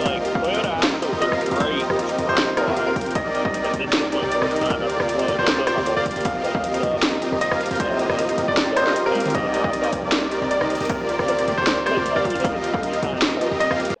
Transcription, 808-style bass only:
X:1
M:4/4
L:1/16
Q:"Swing 16ths" 1/4=155
K:Eb
V:1 name="808-style bass" clef=bass
E,,3 E,,3 E,, E,,4 E,,2 E,,2 E,, | E,,3 E,,3 E,, E,,4 E,,3 E,,2 | C,,3 C,,3 C,, C,,4 C,,2 C,,2 C,, | D,,3 D,,3 D,, D,,4 D,,2 D,,2 D,, |
E,,3 E,,3 E,, E,,4 E,,2 E,,2 E,, | E,,3 E,,3 E,, E,, z8 | C,,3 C,,3 C,, C,,4 C,,2 C,,2 C,, | D,,3 D,,3 D,, D,,4 D,,2 D,,2 D,, |
E,,3 E,,3 E,, E,,4 E,,2 E,,2 E,, |]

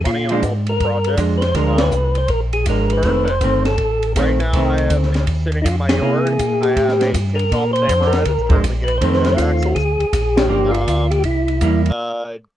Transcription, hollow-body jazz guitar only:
X:1
M:4/4
L:1/8
Q:"Swing" 1/4=161
K:Bb
V:1 name="Hollow-body jazz guitar"
z [F,_A,D] z4 [F,A,D] z | [F,_A,D] z4 z [F,A,D]2 | [E,A,C] z [E,A,C] z3 [E,A,C] z | [E,A,C]3 z4 z |
[B,=E]3 z4 z | z4 z [F,_A,D] z2 | [E,A,C]4 z4 | [F,B,D] z4 z [G,B,=E]2 |]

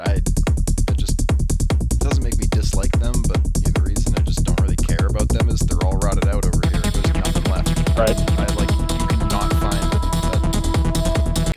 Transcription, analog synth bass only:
X:1
M:4/4
L:1/16
Q:1/4=146
K:E
V:1 name="Analog synth bass" clef=bass
z E,,, =F,,, E,,, z E,,, E,,, E,,, z E,,, E,,, E,,, z E,,, E,,, E,,, | z B,,, B,,, B,,, z E,,, E,,, E,,, z =D,,, D,,, D,,, z E,,, E,,, E,,, | z E,,, =F,,, E,,, z E,,, E,,, E,,, z E,,, E,,, E,,, z E,,, E,,, E,,, | z B,,, B,,, B,,, z E,,, E,,, E,,, z E,,, E,,, E,,, z E,,, E,,, E,,, |
z E,,, =F,,, E,,, z E,,, E,,, E,,, z E,,, E,,, E,,, z E,,, E,,, E,,, | z B,,, B,,, B,,, z E,,, E,,, E,,, z =D,,, D,,, D,,, z E,,, E,,, E,,, | z E,,, =F,,, E,,, z E,,, E,,, E,,, z E,,, E,,, E,,, z E,,, E,,, E,,, |]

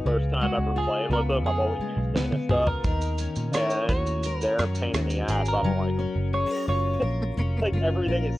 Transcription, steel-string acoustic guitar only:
X:1
M:4/4
L:1/16
Q:1/4=86
K:F#
V:1 name="Steel-string acoustic guitar"
C,2 G,2 E2 B,2 E2 G,2 B,2 E2 | [D,A]2 C2 A2 F2 A2 C2 F2 A2 | [F,A]2 C2 G A E2 A2 C2 E2 A2 |]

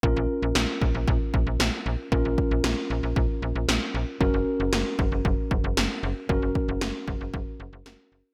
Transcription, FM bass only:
X:1
M:4/4
L:1/16
Q:1/4=115
K:Bbm
V:1 name="FM bass" clef=bass
B,,, B,,, z B,,, B,,, z B,,, B,,, B,,, z B,,, B,,, B,,, z B,,, z | B,,, B,,, z B,,, B,,, z B,,, B,,, B,,, z B,,, B,,, B,,, z B,,, z | G,,, G,,, z G,,, G,,, z G,,, G,,, G,,, z G,,, G,,, G,,, z G,,, z | G,,, G,,, z G,,, G,,, z G,,, G,,, G,,, z G,,, G,,, G,,, z G,,, z |]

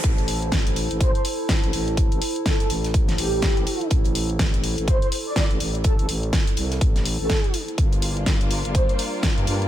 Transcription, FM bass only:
X:1
M:4/4
L:1/16
Q:"Swing 16ths" 1/4=124
K:Aphr
V:1 name="FM bass" clef=bass
A,,,4 A,,,3 A,,,2 z4 A,,, A,,,2- | A,,, A,,, z4 A,,,4 A,,,3 A,,, z2 | A,,,4 A,,,3 A,,,2 z4 A,,, A,,,2- | A,,, A,,, A,,,2 z2 C,,2 A,,,3 A,,, z4 |
G,,,4 G,,,3 G,,,2 z4 G,, G,,2 |]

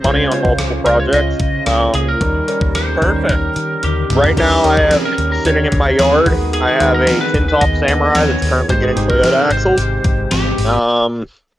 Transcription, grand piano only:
X:1
M:4/4
L:1/8
Q:1/4=111
K:Ebmix
V:1 name="Grand piano"
[A,DFc] [A,DFc]2 [A,DFc]3 z2 | [G,DEB] [G,DEB]2 [G,DEB]3 z2 | [G,DEB] [G,DEB]3 z3 [^G,^D^F=B]- | [^G,^D^F=B] [G,DFB]3 z4 |
[A,EGc] [A,EGc]3 z4 |]
V:2 name="Grand piano" clef=bass
D,3 z4 z | E,3 z4 z | E,3 z4 ^D,- | ^D,2 z6 |
A,,3 z4 z |]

